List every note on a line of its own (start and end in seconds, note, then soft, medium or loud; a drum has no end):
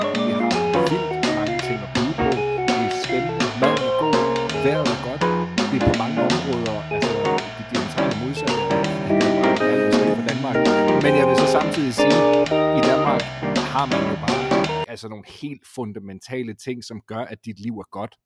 0.00 0.13 G#2 medium
0.00 0.48 G#3 medium
0.00 0.48 D4 medium
0.00 0.15 C#5 loud
0.00 ride soft
0.14 0.49 A#2 medium
0.14 kick soft
0.14 ride medium
0.19 0.39 D5 medium
0.40 0.51 F4 medium
0.51 0.86 F2 medium
0.51 kick soft
0.51 snare medium
0.51 hi-hat pedal medium
0.51 ride medium
0.55 0.75 G#4 medium
0.73 0.85 D#3 medium
0.73 0.86 F#3 medium
0.73 0.86 C#4 medium
0.73 0.86 F4 medium
0.73 0.88 B4 medium
0.73 ride soft
0.86 1.22 D#2 medium
0.86 kick soft
0.86 ride medium
0.91 1.11 A#4 medium
1.11 1.23 F#4 medium
1.23 1.58 C#2 medium
1.23 kick soft
1.23 snare medium
1.23 hi-hat pedal medium
1.23 ride medium
1.27 1.48 D#4 medium
1.46 1.60 F4 medium
1.46 ride soft
1.59 1.94 C2 medium
1.59 kick soft
1.59 ride medium
1.63 1.76 F#4 medium
1.95 2.31 C#2 medium
1.95 kick soft
1.95 snare medium
1.95 hi-hat pedal soft
1.95 ride medium
2.18 2.30 A#3 medium
2.18 2.31 D#4 medium
2.18 2.31 F#4 medium
2.18 2.33 A#4 medium
2.31 2.67 C2 medium
2.31 kick soft
2.31 ride soft
2.37 2.57 G#4 medium
2.58 3.02 F#4 medium
2.68 2.89 A#1 medium
2.68 kick soft
2.68 snare medium
2.68 hi-hat pedal medium
2.68 ride medium
2.90 2.97 A#1 soft
2.90 ride soft
3.04 3.39 C2 medium
3.04 kick soft
3.04 ride medium
3.09 3.29 F4 medium
3.29 3.41 A4 medium
3.40 3.75 A1 medium
3.40 kick soft
3.40 snare medium
3.40 hi-hat pedal medium
3.40 ride medium
3.62 3.75 A#3 medium
3.62 3.75 C#4 medium
3.62 3.75 G#4 medium
3.62 3.75 C5 medium
3.62 3.77 C#5 medium
3.62 ride soft
3.76 4.11 A#1 medium
3.76 kick soft
3.76 ride medium
3.81 4.01 C5 medium
4.02 4.47 A#4 medium
4.12 4.48 C2 medium
4.12 4.68 A#3 soft
4.12 4.68 C#4 medium
4.12 4.68 G#4 medium
4.12 4.68 C5 medium
4.12 kick soft
4.12 snare medium
4.12 hi-hat pedal medium
4.12 ride medium
4.36 ride soft
4.49 4.84 D#2 medium
4.49 kick soft
4.49 ride medium
4.54 4.74 G#4 medium
4.75 4.82 C5 medium
4.85 5.20 C#2 medium
4.85 kick soft
4.85 snare medium
4.85 hi-hat pedal medium
4.85 ride medium
5.21 5.56 F2 medium
5.21 5.42 F3 medium
5.21 5.42 D#4 medium
5.21 5.42 G#4 medium
5.21 5.42 B4 medium
5.21 kick soft
5.21 ride medium
5.57 5.92 G#2 medium
5.57 kick soft
5.57 snare medium
5.57 hi-hat pedal medium
5.57 ride medium
5.80 5.92 G#3 medium
5.80 5.92 D4 medium
5.80 5.93 F4 medium
5.80 ride soft
5.93 6.28 A#2 medium
5.93 kick soft
5.93 ride medium
6.17 6.28 G#3 medium
6.17 6.28 D4 medium
6.17 6.29 F4 medium
6.29 6.65 F2 medium
6.29 kick soft
6.29 snare medium
6.29 hi-hat pedal medium
6.29 ride medium
6.53 ride soft
6.66 7.01 D#2 medium
6.66 kick soft
6.66 ride medium
6.91 7.03 G#4 medium
7.02 7.23 C#2 medium
7.02 7.37 A#4 medium
7.02 kick soft
7.02 snare medium
7.02 hi-hat pedal medium
7.02 ride medium
7.24 7.32 C#2 soft
7.24 7.36 D#3 medium
7.24 7.37 G#3 medium
7.24 7.37 C#4 medium
7.24 7.37 F#4 medium
7.24 ride soft
7.38 7.73 A#1 medium
7.38 kick soft
7.38 ride medium
7.74 7.86 F2 medium
7.74 kick soft
7.74 snare medium
7.74 hi-hat pedal medium
7.74 ride medium
7.86 7.98 D#2 soft
7.97 8.10 C#2 medium
7.97 8.09 D#3 medium
7.97 8.09 G3 medium
7.97 8.10 C#4 medium
7.97 8.10 E4 medium
7.97 ride soft
8.11 8.46 D#2 medium
8.11 kick soft
8.11 ride soft
8.37 8.48 A4 medium
8.47 8.82 C#2 medium
8.47 8.83 A#4 medium
8.47 kick soft
8.47 snare medium
8.47 hi-hat pedal medium
8.47 ride medium
8.70 9.17 D#3 medium
8.70 9.17 G3 medium
8.70 9.17 C#4 medium
8.70 9.17 E4 medium
8.70 ride soft
8.84 8.95 D#2 medium
8.84 kick soft
8.84 ride medium
8.95 9.07 C#2 medium
9.07 9.18 A#1 medium
9.07 9.54 G3 medium
9.07 9.54 D#4 medium
9.07 9.54 E4 medium
9.07 9.54 G4 medium
9.20 9.41 G2 medium
9.20 kick soft
9.20 snare medium
9.20 hi-hat pedal medium
9.20 ride medium
9.43 9.49 G2 soft
9.43 9.55 G#3 medium
9.43 9.55 C4 medium
9.43 9.55 G4 medium
9.43 9.55 A#4 medium
9.43 ride soft
9.56 9.91 G#2 medium
9.56 kick soft
9.56 ride medium
9.60 10.13 G#3 medium
9.60 10.14 C4 medium
9.60 10.14 D#4 medium
9.60 10.13 G#4 medium
9.92 10.27 A#2 medium
9.92 kick soft
9.92 snare medium
9.92 hi-hat pedal medium
9.92 ride medium
10.28 10.63 C3 loud
10.28 kick soft
10.28 ride medium
10.55 10.99 A#3 medium
10.55 10.99 D#4 medium
10.55 11.00 G4 medium
10.55 10.99 A#4 medium
10.65 11.00 G2 loud
10.65 kick soft
10.65 snare medium
10.65 hi-hat pedal medium
10.65 ride medium
10.87 10.99 F3 medium
10.87 10.99 G#3 medium
10.87 10.99 D#4 medium
10.87 11.00 G4 medium
10.87 ride soft
11.01 11.36 F2 medium
11.01 kick soft
11.01 ride soft
11.05 11.59 C4 medium
11.05 11.58 G4 medium
11.05 11.59 G#4 medium
11.05 11.58 C5 medium
11.37 11.72 D#2 medium
11.37 kick soft
11.37 snare medium
11.37 hi-hat pedal medium
11.37 ride medium
11.60 11.72 G#3 medium
11.60 11.72 C4 medium
11.60 11.73 D4 medium
11.60 ride soft
11.74 12.09 A#1 medium
11.74 kick soft
11.74 ride medium
11.97 12.09 G#3 soft
11.97 12.09 C4 medium
11.97 12.09 D4 medium
11.97 12.44 D4 medium
11.97 12.44 G#4 medium
11.97 12.44 A#4 medium
11.97 12.44 D5 medium
12.10 12.45 C2 medium
12.10 kick soft
12.10 snare medium
12.10 hi-hat pedal medium
12.10 ride medium
12.33 ride soft
12.46 12.81 D#2 medium
12.46 kick soft
12.46 ride medium
12.51 13.04 D#4 medium
12.51 13.04 G4 medium
12.51 13.04 A#4 medium
12.51 13.04 D#5 medium
12.82 13.18 D2 medium
12.82 kick soft
12.82 snare medium
12.82 hi-hat pedal medium
12.82 ride medium
13.06 13.18 D#3 medium
13.06 13.18 G3 medium
13.06 13.18 A#3 medium
13.06 13.18 D4 medium
13.19 13.54 C2 medium
13.19 kick soft
13.19 ride medium
13.42 13.54 D#3 medium
13.42 13.54 G3 medium
13.42 13.54 A#3 medium
13.42 13.54 D4 medium
13.55 13.90 D2 medium
13.55 kick soft
13.55 snare medium
13.55 hi-hat pedal medium
13.55 ride medium
13.79 ride soft
13.90 14.27 D#2 medium
13.90 14.12 D#3 medium
13.90 14.12 G3 medium
13.90 14.13 C#4 medium
13.90 14.13 E4 medium
13.90 kick soft
13.90 ride medium
14.27 14.63 C#2 medium
14.27 kick soft
14.27 snare medium
14.27 hi-hat pedal medium
14.27 ride medium
14.33 14.64 G4 medium
14.51 14.63 D#3 medium
14.51 14.63 G3 medium
14.51 14.63 C#4 medium
14.51 14.63 E4 medium
14.51 snare medium
14.51 ride soft
14.64 14.84 D#2 loud
14.64 kick soft
14.64 ride medium
14.69 14.84 A#4 medium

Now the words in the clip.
Det har vildt mange ting at byde på. Det er spændende, maden er god, vejret er godt. Det er på mange områder, altså det diametrale modsatte af, af Danmark, med al respekt for Danmark. Men jeg vil så samtidig sige, i Danmark har man jo bare altså nogle helt fundamentale ting, som gør, at dit liv er godt.